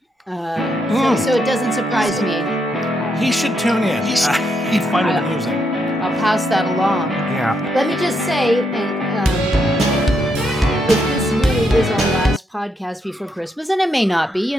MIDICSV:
0, 0, Header, 1, 5, 480
1, 0, Start_track
1, 0, Key_signature, 3, "major"
1, 0, Tempo, 543478
1, 503, Time_signature, 4, 2, 24, 8
1, 10919, End_track
2, 0, Start_track
2, 0, Title_t, "Lead electric guitar"
2, 0, Program_c, 0, 29
2, 8186, Note_on_c, 0, 73, 71
2, 8629, Note_off_c, 0, 73, 0
2, 8678, Note_on_c, 0, 74, 70
2, 9116, Note_off_c, 0, 74, 0
2, 9167, Note_on_c, 0, 71, 77
2, 9601, Note_off_c, 0, 71, 0
2, 9631, Note_on_c, 0, 69, 59
2, 10073, Note_off_c, 0, 69, 0
2, 10114, Note_on_c, 0, 68, 76
2, 10555, Note_off_c, 0, 68, 0
2, 10592, Note_on_c, 0, 71, 72
2, 10919, Note_off_c, 0, 71, 0
2, 10919, End_track
3, 0, Start_track
3, 0, Title_t, "Clean electric guitar"
3, 0, Program_c, 1, 27
3, 495, Note_on_c, 1, 45, 74
3, 505, Note_on_c, 1, 52, 75
3, 509, Note_on_c, 1, 59, 67
3, 517, Note_on_c, 1, 61, 78
3, 526, Note_on_c, 1, 64, 77
3, 717, Note_off_c, 1, 64, 0
3, 728, Note_on_c, 1, 64, 52
3, 731, Note_off_c, 1, 61, 0
3, 742, Note_on_c, 1, 61, 45
3, 744, Note_off_c, 1, 59, 0
3, 754, Note_on_c, 1, 59, 43
3, 953, Note_off_c, 1, 52, 0
3, 961, Note_off_c, 1, 59, 0
3, 963, Note_on_c, 1, 52, 60
3, 970, Note_off_c, 1, 61, 0
3, 972, Note_on_c, 1, 59, 54
3, 977, Note_off_c, 1, 45, 0
3, 979, Note_off_c, 1, 64, 0
3, 981, Note_on_c, 1, 61, 64
3, 990, Note_on_c, 1, 64, 60
3, 1197, Note_off_c, 1, 52, 0
3, 1201, Note_off_c, 1, 59, 0
3, 1206, Note_off_c, 1, 61, 0
3, 1210, Note_off_c, 1, 64, 0
3, 1215, Note_on_c, 1, 66, 72
3, 1224, Note_on_c, 1, 62, 63
3, 1233, Note_on_c, 1, 57, 63
3, 1240, Note_on_c, 1, 50, 56
3, 1441, Note_off_c, 1, 50, 0
3, 1452, Note_on_c, 1, 50, 58
3, 1454, Note_off_c, 1, 57, 0
3, 1458, Note_off_c, 1, 62, 0
3, 1464, Note_on_c, 1, 57, 61
3, 1466, Note_off_c, 1, 66, 0
3, 1469, Note_on_c, 1, 62, 67
3, 1476, Note_on_c, 1, 66, 69
3, 1680, Note_off_c, 1, 66, 0
3, 1690, Note_on_c, 1, 66, 57
3, 1695, Note_off_c, 1, 62, 0
3, 1705, Note_off_c, 1, 57, 0
3, 1705, Note_on_c, 1, 62, 44
3, 1715, Note_on_c, 1, 57, 47
3, 1919, Note_off_c, 1, 50, 0
3, 1927, Note_off_c, 1, 57, 0
3, 1930, Note_on_c, 1, 50, 67
3, 1937, Note_off_c, 1, 62, 0
3, 1938, Note_on_c, 1, 57, 53
3, 1947, Note_on_c, 1, 62, 70
3, 1948, Note_off_c, 1, 66, 0
3, 1959, Note_on_c, 1, 66, 62
3, 2159, Note_off_c, 1, 66, 0
3, 2170, Note_on_c, 1, 66, 62
3, 2171, Note_off_c, 1, 62, 0
3, 2182, Note_off_c, 1, 57, 0
3, 2182, Note_on_c, 1, 62, 60
3, 2188, Note_off_c, 1, 50, 0
3, 2192, Note_on_c, 1, 57, 66
3, 2198, Note_on_c, 1, 50, 60
3, 2399, Note_off_c, 1, 66, 0
3, 2405, Note_off_c, 1, 62, 0
3, 2410, Note_off_c, 1, 57, 0
3, 2410, Note_on_c, 1, 40, 71
3, 2413, Note_off_c, 1, 50, 0
3, 2417, Note_on_c, 1, 47, 69
3, 2422, Note_on_c, 1, 52, 86
3, 2427, Note_on_c, 1, 56, 76
3, 2429, Note_on_c, 1, 59, 77
3, 2436, Note_on_c, 1, 64, 79
3, 2653, Note_off_c, 1, 64, 0
3, 2657, Note_on_c, 1, 64, 57
3, 2661, Note_off_c, 1, 59, 0
3, 2664, Note_off_c, 1, 56, 0
3, 2664, Note_on_c, 1, 59, 57
3, 2674, Note_on_c, 1, 56, 50
3, 2678, Note_off_c, 1, 52, 0
3, 2681, Note_on_c, 1, 52, 46
3, 2892, Note_off_c, 1, 52, 0
3, 2893, Note_off_c, 1, 40, 0
3, 2895, Note_off_c, 1, 56, 0
3, 2895, Note_on_c, 1, 52, 62
3, 2896, Note_off_c, 1, 47, 0
3, 2905, Note_on_c, 1, 56, 58
3, 2912, Note_off_c, 1, 59, 0
3, 2916, Note_on_c, 1, 59, 65
3, 2921, Note_off_c, 1, 64, 0
3, 2925, Note_on_c, 1, 64, 60
3, 3130, Note_off_c, 1, 64, 0
3, 3133, Note_on_c, 1, 64, 75
3, 3135, Note_off_c, 1, 56, 0
3, 3138, Note_off_c, 1, 59, 0
3, 3142, Note_on_c, 1, 59, 68
3, 3145, Note_on_c, 1, 56, 65
3, 3147, Note_off_c, 1, 52, 0
3, 3151, Note_on_c, 1, 52, 63
3, 3154, Note_on_c, 1, 47, 53
3, 3159, Note_on_c, 1, 40, 58
3, 3369, Note_off_c, 1, 52, 0
3, 3379, Note_on_c, 1, 52, 64
3, 3381, Note_off_c, 1, 56, 0
3, 3391, Note_on_c, 1, 56, 63
3, 3396, Note_off_c, 1, 59, 0
3, 3397, Note_off_c, 1, 64, 0
3, 3400, Note_on_c, 1, 59, 61
3, 3408, Note_on_c, 1, 64, 69
3, 3607, Note_off_c, 1, 64, 0
3, 3618, Note_on_c, 1, 64, 52
3, 3623, Note_off_c, 1, 59, 0
3, 3625, Note_off_c, 1, 47, 0
3, 3625, Note_off_c, 1, 56, 0
3, 3627, Note_off_c, 1, 40, 0
3, 3627, Note_on_c, 1, 59, 52
3, 3632, Note_off_c, 1, 52, 0
3, 3636, Note_on_c, 1, 56, 48
3, 3643, Note_on_c, 1, 52, 43
3, 3852, Note_off_c, 1, 52, 0
3, 3859, Note_off_c, 1, 56, 0
3, 3862, Note_on_c, 1, 52, 56
3, 3870, Note_on_c, 1, 56, 65
3, 3873, Note_off_c, 1, 59, 0
3, 3875, Note_off_c, 1, 64, 0
3, 3876, Note_on_c, 1, 59, 69
3, 3885, Note_on_c, 1, 64, 71
3, 4090, Note_off_c, 1, 64, 0
3, 4101, Note_on_c, 1, 64, 72
3, 4103, Note_off_c, 1, 56, 0
3, 4104, Note_off_c, 1, 52, 0
3, 4106, Note_off_c, 1, 59, 0
3, 4109, Note_on_c, 1, 59, 66
3, 4114, Note_on_c, 1, 56, 64
3, 4115, Note_on_c, 1, 52, 61
3, 4123, Note_on_c, 1, 47, 63
3, 4128, Note_on_c, 1, 40, 57
3, 4324, Note_off_c, 1, 64, 0
3, 4328, Note_off_c, 1, 47, 0
3, 4330, Note_off_c, 1, 56, 0
3, 4331, Note_off_c, 1, 52, 0
3, 4332, Note_on_c, 1, 45, 74
3, 4337, Note_off_c, 1, 40, 0
3, 4343, Note_on_c, 1, 52, 72
3, 4349, Note_off_c, 1, 59, 0
3, 4349, Note_on_c, 1, 59, 74
3, 4357, Note_on_c, 1, 61, 82
3, 4364, Note_on_c, 1, 64, 82
3, 4567, Note_off_c, 1, 64, 0
3, 4578, Note_on_c, 1, 64, 56
3, 4580, Note_off_c, 1, 61, 0
3, 4591, Note_on_c, 1, 61, 53
3, 4597, Note_off_c, 1, 59, 0
3, 4601, Note_on_c, 1, 59, 49
3, 4810, Note_off_c, 1, 52, 0
3, 4813, Note_off_c, 1, 45, 0
3, 4821, Note_on_c, 1, 52, 57
3, 4827, Note_off_c, 1, 61, 0
3, 4829, Note_off_c, 1, 59, 0
3, 4832, Note_on_c, 1, 59, 61
3, 4834, Note_off_c, 1, 64, 0
3, 4837, Note_on_c, 1, 61, 70
3, 4845, Note_on_c, 1, 64, 71
3, 5047, Note_off_c, 1, 64, 0
3, 5056, Note_off_c, 1, 61, 0
3, 5058, Note_on_c, 1, 64, 66
3, 5067, Note_on_c, 1, 61, 66
3, 5068, Note_off_c, 1, 52, 0
3, 5069, Note_off_c, 1, 59, 0
3, 5072, Note_on_c, 1, 59, 71
3, 5079, Note_on_c, 1, 52, 61
3, 5084, Note_on_c, 1, 45, 56
3, 5292, Note_off_c, 1, 52, 0
3, 5303, Note_on_c, 1, 52, 60
3, 5313, Note_off_c, 1, 59, 0
3, 5313, Note_off_c, 1, 61, 0
3, 5316, Note_on_c, 1, 59, 60
3, 5320, Note_off_c, 1, 64, 0
3, 5324, Note_on_c, 1, 61, 69
3, 5331, Note_on_c, 1, 64, 66
3, 5525, Note_off_c, 1, 64, 0
3, 5536, Note_on_c, 1, 64, 54
3, 5543, Note_off_c, 1, 61, 0
3, 5550, Note_off_c, 1, 45, 0
3, 5553, Note_on_c, 1, 61, 54
3, 5560, Note_off_c, 1, 59, 0
3, 5564, Note_on_c, 1, 59, 45
3, 5767, Note_off_c, 1, 52, 0
3, 5778, Note_on_c, 1, 52, 64
3, 5784, Note_off_c, 1, 61, 0
3, 5787, Note_off_c, 1, 59, 0
3, 5790, Note_on_c, 1, 59, 66
3, 5792, Note_off_c, 1, 64, 0
3, 5794, Note_on_c, 1, 61, 63
3, 5803, Note_on_c, 1, 64, 66
3, 6001, Note_off_c, 1, 64, 0
3, 6010, Note_off_c, 1, 61, 0
3, 6012, Note_on_c, 1, 64, 65
3, 6019, Note_off_c, 1, 59, 0
3, 6021, Note_on_c, 1, 61, 68
3, 6022, Note_off_c, 1, 52, 0
3, 6030, Note_on_c, 1, 59, 57
3, 6032, Note_on_c, 1, 52, 62
3, 6041, Note_on_c, 1, 45, 56
3, 6239, Note_off_c, 1, 64, 0
3, 6244, Note_off_c, 1, 61, 0
3, 6248, Note_off_c, 1, 59, 0
3, 6250, Note_off_c, 1, 52, 0
3, 6254, Note_off_c, 1, 45, 0
3, 6256, Note_on_c, 1, 43, 67
3, 6263, Note_on_c, 1, 50, 72
3, 6265, Note_on_c, 1, 55, 76
3, 6273, Note_on_c, 1, 59, 77
3, 6277, Note_on_c, 1, 62, 81
3, 6279, Note_on_c, 1, 67, 88
3, 6487, Note_off_c, 1, 67, 0
3, 6498, Note_off_c, 1, 62, 0
3, 6498, Note_on_c, 1, 67, 57
3, 6505, Note_off_c, 1, 59, 0
3, 6509, Note_on_c, 1, 62, 57
3, 6513, Note_off_c, 1, 55, 0
3, 6516, Note_on_c, 1, 59, 44
3, 6524, Note_on_c, 1, 55, 45
3, 6726, Note_off_c, 1, 55, 0
3, 6736, Note_off_c, 1, 43, 0
3, 6737, Note_on_c, 1, 55, 59
3, 6739, Note_off_c, 1, 59, 0
3, 6740, Note_off_c, 1, 50, 0
3, 6744, Note_off_c, 1, 62, 0
3, 6749, Note_on_c, 1, 59, 69
3, 6753, Note_off_c, 1, 67, 0
3, 6755, Note_on_c, 1, 62, 70
3, 6764, Note_on_c, 1, 67, 73
3, 6967, Note_off_c, 1, 67, 0
3, 6971, Note_off_c, 1, 62, 0
3, 6976, Note_off_c, 1, 59, 0
3, 6978, Note_on_c, 1, 67, 76
3, 6981, Note_off_c, 1, 55, 0
3, 6981, Note_on_c, 1, 62, 69
3, 6986, Note_on_c, 1, 59, 63
3, 6991, Note_on_c, 1, 55, 66
3, 6997, Note_on_c, 1, 50, 57
3, 7002, Note_on_c, 1, 43, 54
3, 7204, Note_off_c, 1, 55, 0
3, 7214, Note_on_c, 1, 55, 64
3, 7218, Note_off_c, 1, 59, 0
3, 7225, Note_off_c, 1, 62, 0
3, 7228, Note_on_c, 1, 59, 67
3, 7229, Note_off_c, 1, 67, 0
3, 7236, Note_on_c, 1, 62, 59
3, 7240, Note_on_c, 1, 67, 72
3, 7449, Note_off_c, 1, 67, 0
3, 7458, Note_off_c, 1, 62, 0
3, 7459, Note_on_c, 1, 67, 55
3, 7467, Note_off_c, 1, 50, 0
3, 7468, Note_off_c, 1, 59, 0
3, 7469, Note_on_c, 1, 62, 45
3, 7470, Note_off_c, 1, 43, 0
3, 7477, Note_off_c, 1, 55, 0
3, 7478, Note_on_c, 1, 59, 50
3, 7488, Note_on_c, 1, 55, 42
3, 7695, Note_off_c, 1, 55, 0
3, 7706, Note_on_c, 1, 55, 66
3, 7707, Note_off_c, 1, 59, 0
3, 7715, Note_off_c, 1, 62, 0
3, 7718, Note_on_c, 1, 59, 62
3, 7720, Note_off_c, 1, 67, 0
3, 7726, Note_on_c, 1, 62, 63
3, 7730, Note_on_c, 1, 67, 67
3, 7941, Note_off_c, 1, 67, 0
3, 7947, Note_off_c, 1, 62, 0
3, 7949, Note_off_c, 1, 59, 0
3, 7951, Note_on_c, 1, 67, 61
3, 7954, Note_off_c, 1, 55, 0
3, 7958, Note_on_c, 1, 62, 66
3, 7960, Note_on_c, 1, 59, 59
3, 7965, Note_on_c, 1, 55, 63
3, 7971, Note_on_c, 1, 50, 58
3, 7974, Note_on_c, 1, 43, 52
3, 8170, Note_off_c, 1, 67, 0
3, 8174, Note_off_c, 1, 59, 0
3, 8174, Note_off_c, 1, 62, 0
3, 8177, Note_off_c, 1, 55, 0
3, 8180, Note_off_c, 1, 50, 0
3, 8182, Note_off_c, 1, 43, 0
3, 8426, Note_on_c, 1, 64, 73
3, 8428, Note_on_c, 1, 61, 63
3, 8430, Note_on_c, 1, 59, 63
3, 8436, Note_on_c, 1, 52, 62
3, 8663, Note_off_c, 1, 61, 0
3, 8663, Note_off_c, 1, 64, 0
3, 8664, Note_off_c, 1, 59, 0
3, 8668, Note_off_c, 1, 52, 0
3, 8677, Note_on_c, 1, 52, 55
3, 8680, Note_on_c, 1, 59, 61
3, 8684, Note_on_c, 1, 61, 62
3, 8686, Note_on_c, 1, 64, 66
3, 8908, Note_off_c, 1, 52, 0
3, 8909, Note_off_c, 1, 59, 0
3, 8911, Note_off_c, 1, 61, 0
3, 8912, Note_off_c, 1, 64, 0
3, 9389, Note_on_c, 1, 66, 74
3, 9393, Note_on_c, 1, 62, 68
3, 9397, Note_on_c, 1, 57, 72
3, 9401, Note_on_c, 1, 50, 66
3, 9620, Note_off_c, 1, 50, 0
3, 9624, Note_off_c, 1, 66, 0
3, 9627, Note_off_c, 1, 62, 0
3, 9629, Note_off_c, 1, 57, 0
3, 9630, Note_on_c, 1, 50, 66
3, 9637, Note_on_c, 1, 62, 57
3, 9638, Note_on_c, 1, 57, 67
3, 9640, Note_on_c, 1, 66, 63
3, 9937, Note_off_c, 1, 50, 0
3, 9941, Note_off_c, 1, 57, 0
3, 9941, Note_off_c, 1, 62, 0
3, 9942, Note_off_c, 1, 66, 0
3, 10343, Note_on_c, 1, 68, 75
3, 10351, Note_on_c, 1, 56, 66
3, 10351, Note_on_c, 1, 59, 73
3, 10355, Note_on_c, 1, 52, 64
3, 10581, Note_off_c, 1, 52, 0
3, 10582, Note_off_c, 1, 56, 0
3, 10582, Note_off_c, 1, 68, 0
3, 10586, Note_off_c, 1, 59, 0
3, 10592, Note_on_c, 1, 52, 60
3, 10592, Note_on_c, 1, 56, 55
3, 10599, Note_on_c, 1, 59, 59
3, 10602, Note_on_c, 1, 68, 68
3, 10898, Note_off_c, 1, 52, 0
3, 10899, Note_off_c, 1, 56, 0
3, 10902, Note_off_c, 1, 59, 0
3, 10904, Note_off_c, 1, 68, 0
3, 10919, End_track
4, 0, Start_track
4, 0, Title_t, "Fingered electric bass"
4, 0, Program_c, 2, 33
4, 8176, Note_on_c, 2, 33, 75
4, 8345, Note_off_c, 2, 33, 0
4, 8415, Note_on_c, 2, 33, 69
4, 8584, Note_off_c, 2, 33, 0
4, 8663, Note_on_c, 2, 37, 78
4, 8829, Note_off_c, 2, 37, 0
4, 8898, Note_on_c, 2, 38, 63
4, 9066, Note_off_c, 2, 38, 0
4, 9136, Note_on_c, 2, 38, 70
4, 9473, Note_off_c, 2, 38, 0
4, 9633, Note_on_c, 2, 38, 73
4, 9796, Note_off_c, 2, 38, 0
4, 9874, Note_on_c, 2, 38, 69
4, 10037, Note_off_c, 2, 38, 0
4, 10097, Note_on_c, 2, 28, 67
4, 10434, Note_off_c, 2, 28, 0
4, 10594, Note_on_c, 2, 28, 78
4, 10757, Note_off_c, 2, 28, 0
4, 10820, Note_on_c, 2, 28, 63
4, 10919, Note_off_c, 2, 28, 0
4, 10919, End_track
5, 0, Start_track
5, 0, Title_t, "Drums"
5, 8175, Note_on_c, 9, 49, 76
5, 8177, Note_on_c, 9, 36, 91
5, 8264, Note_off_c, 9, 49, 0
5, 8266, Note_off_c, 9, 36, 0
5, 8419, Note_on_c, 9, 36, 57
5, 8507, Note_off_c, 9, 36, 0
5, 8653, Note_on_c, 9, 38, 84
5, 8653, Note_on_c, 9, 46, 39
5, 8741, Note_off_c, 9, 38, 0
5, 8741, Note_off_c, 9, 46, 0
5, 8900, Note_on_c, 9, 36, 86
5, 8989, Note_off_c, 9, 36, 0
5, 9141, Note_on_c, 9, 46, 44
5, 9230, Note_off_c, 9, 46, 0
5, 9380, Note_on_c, 9, 36, 71
5, 9468, Note_off_c, 9, 36, 0
5, 9617, Note_on_c, 9, 38, 83
5, 9617, Note_on_c, 9, 46, 39
5, 9706, Note_off_c, 9, 38, 0
5, 9706, Note_off_c, 9, 46, 0
5, 10098, Note_on_c, 9, 46, 48
5, 10100, Note_on_c, 9, 36, 90
5, 10187, Note_off_c, 9, 46, 0
5, 10188, Note_off_c, 9, 36, 0
5, 10341, Note_on_c, 9, 36, 61
5, 10429, Note_off_c, 9, 36, 0
5, 10583, Note_on_c, 9, 38, 79
5, 10583, Note_on_c, 9, 46, 35
5, 10672, Note_off_c, 9, 38, 0
5, 10672, Note_off_c, 9, 46, 0
5, 10821, Note_on_c, 9, 36, 74
5, 10910, Note_off_c, 9, 36, 0
5, 10919, End_track
0, 0, End_of_file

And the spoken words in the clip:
uh, so, Mm. so it doesn't surprise me. Uh, He should tune in. Uh, he'd find it I- amusing. I'll pass that along. Yeah. Let me just say, and um, if this really is our last podcast before Christmas, and it may not be, you